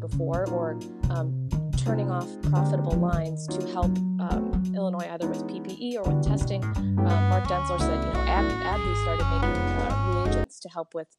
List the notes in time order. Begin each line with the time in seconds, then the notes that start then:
0.11 C#3, closed hi-hat
0.33 A#2, closed hi-hat
0.46 F#3 A#3 C#4 D#4 F4, closed hi-hat
0.81 closed hi-hat
1.03 C3, closed hi-hat
1.16 closed hi-hat
1.51 D#3, closed hi-hat
1.73 C3, closed hi-hat
1.86 G#3 C4 D#4 F4, closed hi-hat
2.21 closed hi-hat
2.43 D3, closed hi-hat
2.55 G#3 A#3 C4 D4 G4, closed hi-hat
2.90 F3, closed hi-hat
3.13 D#3, closed hi-hat
3.25 closed hi-hat
3.48 F#3 A#3 C#4 D#4 F4
3.60 closed hi-hat
3.82 F#3, closed hi-hat
3.95 closed hi-hat
4.29 F#3 A3 B3 C4 F#4, closed hi-hat
4.53 F#3
4.65 closed hi-hat
5.00 closed hi-hat
5.22 E3 G#3 B3 C#4 D#4, closed hi-hat
5.34 closed hi-hat
5.69 closed hi-hat
5.91 closed hi-hat
6.04 D3 E3 G3 B3 D4 F#4, closed hi-hat
6.26 C#3
6.39 B2, closed hi-hat
6.62 A2, closed hi-hat
6.75 G2, closed hi-hat
6.97 E3 A3 B3 C#4 G4
7.10 B3, closed hi-hat
7.32 closed hi-hat
7.44 D2 C#4, ride
7.79 C#2 E3 A3 B3 D4 E4 F#4, hi-hat pedal, ride
8.02 ride
8.13 B1 F#4, ride
8.36 E3 A3 B3 D4 E4
8.49 A1, hi-hat pedal, ride
8.72 G#4, kick, crash
8.84 G#1
9.20 F#1 C#4, hi-hat pedal, ride
9.42 G#3 B3 C#4 D#4 F4, ride
9.55 F1, ride
9.66 snare
9.78 snare
9.89 G#1 C#4, hi-hat pedal, ride
10.12 ride
10.25 F#1 F#3 A3 C#4 D#4 F#4 G#4, ride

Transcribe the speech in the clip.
before or um, turning off profitable lines to help um, Illinois either with PPE or with testing. Um, Mark Denzler said, you know, Ab- AbbVie started making uh, reagents to help with